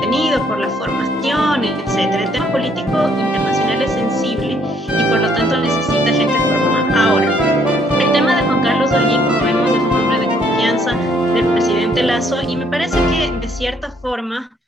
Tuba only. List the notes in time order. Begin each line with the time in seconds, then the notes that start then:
Already playing: F2
0.36 C2
0.86 C2
1.36 G1
1.86 B1
2.36 B1
2.86 C2
3.37 G1
3.88 C2
4.38 G1
4.88 A1
5.38 E2
5.88 D2
6.39 A1
6.89 G2
7.39 D2
7.90 C2
8.40 G1
8.91 D2
9.41 D2
9.90 C2
10.41 C2
10.92 F2
11.42 F2
11.91 F2
12.42 F2
12.92 F2